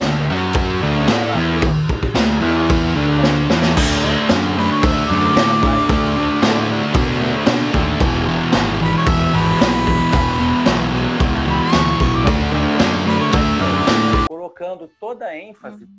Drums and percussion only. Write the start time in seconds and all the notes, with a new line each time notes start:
0.00 snare, crash
0.53 kick, crash
1.08 snare, crash
1.62 kick, crash
1.89 kick
2.03 kick
2.15 snare, crash
2.69 kick, crash
3.23 snare
3.50 snare
3.62 snare
3.77 kick, crash
4.29 snare, crash
4.83 kick, crash
5.37 snare, crash
5.63 kick
5.89 kick, crash
6.42 snare, crash
6.94 kick, crash
7.46 snare, crash
7.74 kick
8.00 kick, crash
8.52 snare, crash
9.06 kick, crash
9.61 snare, crash
9.87 kick
10.12 kick, crash
10.66 snare, crash
11.20 kick, crash
11.73 snare, crash
12.00 kick
12.27 kick, crash
12.79 snare, crash
13.32 kick, crash
13.87 snare, crash
14.13 kick